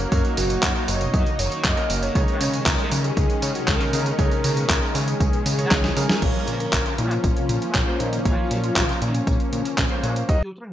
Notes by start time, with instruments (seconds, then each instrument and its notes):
Already playing: analog synth pad F#3 A#3
0.12 analog synth bass F#2, grand piano A#3 C#4 F#4 C#5, analog synth pad D#4, analog synth lead A#4, kick, closed hi-hat, tambourine
0.25 closed hi-hat, tambourine
0.37 analog synth bass F#1, analog synth lead F#4, open hi-hat, tambourine
0.50 closed hi-hat, tambourine
0.63 analog synth bass F#2, kick, clap, closed hi-hat, tambourine
0.76 closed hi-hat, tambourine
0.88 analog synth bass F#1, analog synth lead C#5, open hi-hat, tambourine
1.01 closed hi-hat, tambourine
1.14 analog synth bass F#2, analog synth lead D#5, kick, closed hi-hat, tambourine
1.26 closed hi-hat, tambourine
1.39 analog synth bass F#1, analog synth lead C#5, open hi-hat, tambourine
1.52 closed hi-hat, tambourine
1.65 analog synth bass F#2, analog synth lead D#5, kick, clap, closed hi-hat, tambourine
1.77 grand piano A#3 C#4 F#4 A#4, closed hi-hat, tambourine
1.90 analog synth bass F#1, open hi-hat, tambourine
2.03 analog synth lead C#5, closed hi-hat, tambourine
2.15 analog synth bass C#2, analog synth pad D#3 G#3 C#4, grand piano G#3 C#4 D#4 C#5, kick, closed hi-hat, tambourine
2.28 closed hi-hat, tambourine
2.41 analog synth bass C#3, open hi-hat, tambourine
2.54 closed hi-hat, tambourine
2.66 analog synth bass C#2, analog synth lead A#4, kick, clap, closed hi-hat, tambourine
2.79 closed hi-hat, tambourine
2.92 analog synth bass C#3, open hi-hat, tambourine
3.04 analog synth lead G#4, closed hi-hat, tambourine
3.17 analog synth bass C#2, kick, closed hi-hat, tambourine
3.30 closed hi-hat, tambourine
3.42 analog synth bass C#3, open hi-hat, tambourine
3.55 analog synth lead F#4, closed hi-hat, tambourine
3.68 analog synth bass C#2, analog synth lead A#4, kick, clap, closed hi-hat, tambourine
3.81 grand piano G#3 C#4 D#4 A#4, closed hi-hat, tambourine
3.93 analog synth bass C#3, open hi-hat, tambourine
4.06 closed hi-hat, tambourine
4.19 analog synth bass C#2, grand piano G#3 C#4 D#4 C#5, analog synth lead A#4, kick, closed hi-hat, tambourine
4.31 closed hi-hat, tambourine
4.44 analog synth bass C#3, open hi-hat, tambourine
4.57 closed hi-hat, tambourine
4.70 analog synth bass C#2, kick, clap, closed hi-hat, tambourine
4.82 closed hi-hat, tambourine
4.95 analog synth bass C#3, analog synth lead G#4, open hi-hat, tambourine
5.08 closed hi-hat, tambourine
5.20 analog synth bass C#2, kick, closed hi-hat, tambourine
5.33 closed hi-hat, tambourine
5.46 analog synth bass C#3, open hi-hat, tambourine
5.59 grand piano G#3 C#4 D#4 C#5, closed hi-hat, tambourine
5.71 analog synth bass C#2, kick, snare, clap, closed hi-hat, tambourine
5.84 snare, closed hi-hat, tambourine
5.97 analog synth bass C#3, grand piano G#3 C#4 D#4 A#4, analog synth lead G#4, open hi-hat, tambourine
6.09 snare, closed hi-hat
6.22 analog synth bass A#1, analog synth pad F3 A#3 C#4, grand piano A#3 C#4 F4 C#5, analog synth lead A#4, kick, closed hi-hat, crash
6.48 analog synth bass A#2, closed hi-hat
6.60 analog synth lead A#4, closed hi-hat
6.73 analog synth bass A#1, kick, clap, closed hi-hat
6.86 closed hi-hat
6.98 analog synth bass A#2, analog synth lead F4, closed hi-hat
7.11 closed hi-hat
7.24 analog synth bass A#1, kick, closed hi-hat
7.37 closed hi-hat
7.49 analog synth bass A#2, closed hi-hat
7.62 closed hi-hat
7.75 analog synth bass A#1, kick, clap, closed hi-hat
7.87 grand piano A#3 C#4 F4 C5
8.00 analog synth bass A#2, analog synth lead D#4, closed hi-hat
8.13 closed hi-hat
8.25 analog synth bass A#1, grand piano A#3 C#4 F4 C#5, analog synth lead F4, kick, closed hi-hat
8.51 analog synth bass A#2, closed hi-hat
8.64 analog synth lead F4, closed hi-hat
8.76 analog synth bass A#1, kick, clap, closed hi-hat
8.89 closed hi-hat
9.02 analog synth bass A#2, analog synth lead C#4, closed hi-hat
9.15 closed hi-hat
9.27 analog synth bass A#1, kick, closed hi-hat
9.40 closed hi-hat
9.53 analog synth bass A#2, analog synth lead C#4, closed hi-hat
9.65 closed hi-hat
9.78 analog synth bass A#1, kick, clap, closed hi-hat
9.91 grand piano A#3 C#4 F4 C5
10.03 analog synth bass A#2, analog synth lead C#5, closed hi-hat
10.16 closed hi-hat
10.29 analog synth bass D#2, analog synth pad F#3 D#4, grand piano A#3 D#4 F#4 D#5, analog synth lead D#5, kick, closed hi-hat